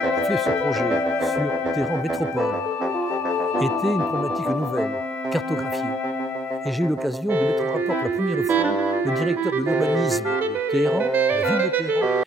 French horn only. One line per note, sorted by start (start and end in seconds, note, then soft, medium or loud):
0.03 0.17 C5 medium
0.18 0.33 D5 medium
0.31 0.46 C5 loud
0.47 0.60 A4 medium
0.60 0.75 B4 medium
0.76 0.91 C5 medium
0.90 1.21 D5 medium
1.19 1.79 C5 medium
2.36 2.50 B4 loud
2.66 2.72 A4 medium
2.81 2.93 G4 medium
2.94 3.09 F4 medium
3.10 3.17 G4 medium
3.25 3.53 A4 medium
3.54 3.69 F4 medium
3.69 3.82 E4 medium
3.83 3.90 D4 medium
3.99 4.15 E4 medium
4.14 4.29 F4 medium
4.30 4.46 E4 medium
4.45 4.61 D4 medium
4.61 4.68 B3 medium
4.76 6.62 C4 medium
7.89 8.05 C4 medium
9.08 9.24 C4 medium
10.25 10.41 C4 medium
11.44 11.60 C4 medium